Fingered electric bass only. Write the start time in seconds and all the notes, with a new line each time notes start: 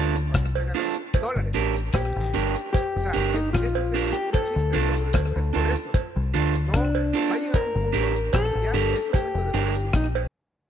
Already playing: D2
0.35 C2
1.36 G1
1.55 A1
1.94 A#1
2.16 A1
2.35 G1
2.96 F1
3.15 G1
3.55 A#1
4.56 D2
4.76 C2
5.14 D2
5.36 D2
5.56 D2
6.16 C2
6.35 D2
6.74 C2
7.75 G1
7.95 A1
8.34 A#1
8.55 A1
8.74 G1
9.35 F1
9.54 G1
9.94 A#1